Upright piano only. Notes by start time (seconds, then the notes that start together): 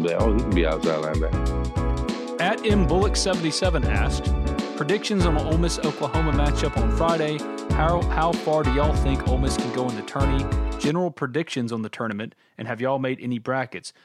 0.18 B3 C#4 E4 G#4
1.32 B3 C#4 E4 G#4
1.75 B3 C#4 E4 G#4
2.38 B3 C#4 E4 G#4
2.69 A3 C#4 D4 F#4
3.82 A3 C#4 D4 F#4
4.44 A3 C#4 D4 F#4
5.20 A3 C#4 E4 G#4
6.32 A3 C#4 E4 G#4
6.76 A3 C#4 E4 G#4
7.38 A3 C#4 E4 G#4
7.69 A3 C#4 E4 F#4
8.82 A3 C#4 E4 F#4
9.45 A3 C#4 E4 F#4
10.20 A3 C#4 E4 G#4